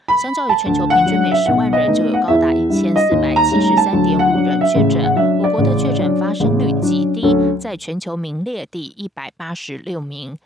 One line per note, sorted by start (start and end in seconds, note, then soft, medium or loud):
0.08 0.51 B5 loud
0.49 0.92 A5 medium
0.66 1.01 D2 medium
0.90 1.29 F#5 loud
1.06 1.34 F#3 soft
1.06 1.34 C#4 soft
1.06 1.34 D4 medium
1.31 1.46 E5 medium
1.46 1.83 B1 medium
1.46 1.74 F#5 medium
1.73 2.15 D#5 medium
1.87 2.16 A3 soft
1.87 2.16 B3 soft
1.87 2.16 D#4 medium
2.14 2.19 F#5 medium
2.28 2.64 E2 medium
2.28 2.64 E3 medium
2.28 2.92 E5 medium
2.69 2.98 G3 medium
2.69 2.98 D4 soft
2.69 2.98 E4 medium
2.96 3.38 D#5 medium
3.11 3.47 D#2 medium
3.36 3.75 A#5 loud
3.51 3.80 G3 medium
3.51 3.80 A3 soft
3.51 3.80 C#4 soft
3.51 3.81 D#4 medium
3.77 4.20 A5 medium
3.93 4.28 D2 medium
3.93 4.28 F#3 medium
4.19 4.58 F#5 loud
4.34 4.62 F#3 soft
4.34 4.63 C#4 soft
4.34 4.63 D4 medium
4.61 5.03 E5 medium
4.75 5.11 A1 medium
4.75 5.11 C#3 medium
5.03 5.17 F#5 medium
5.16 5.45 F#3 medium
5.16 5.45 C#4 soft
5.16 5.45 D4 medium
5.16 5.42 E5 medium
5.44 7.04 D5 medium
5.58 5.94 A1 medium
5.58 5.93 C#3 medium
5.99 6.27 F#3 soft
5.99 6.27 C#4 soft
5.99 6.28 D4 medium
6.40 6.76 A1 medium
6.40 6.76 C#3 medium
6.82 7.10 F#3 soft
6.82 7.10 C#4 soft
6.82 7.10 D4 medium
7.23 7.47 D2 medium
7.23 7.47 D3 medium
7.23 7.47 F#3 medium
7.23 7.47 C#4 medium
7.23 7.49 A4 medium